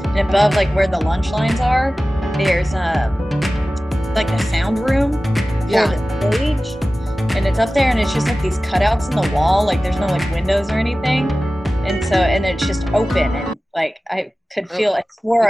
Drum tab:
SH |----------------|----------------|xxxxxxxxxxxxxxxx|xxxxxxxxxxxxxxxx|
CP |----x-------x---|----x-------x---|----x-------x---|----x-------x---|
SD |----o-------o---|----o-------o---|----o-------o---|----o-------o---|
BD |o---o---o---o---|o---o---o---o---|o---o---o---o---|o---o---o---o---|

SH |xxxxxxxxxxxxxxxx|xxxxxxxx--------|----------------|
CP |----x-------x---|----x-----------|----------------|
SD |----o-------o---|----o-----------|o---o---o---o---|
BD |o---o---o---o---|o---o-----------|o---o---o---o---|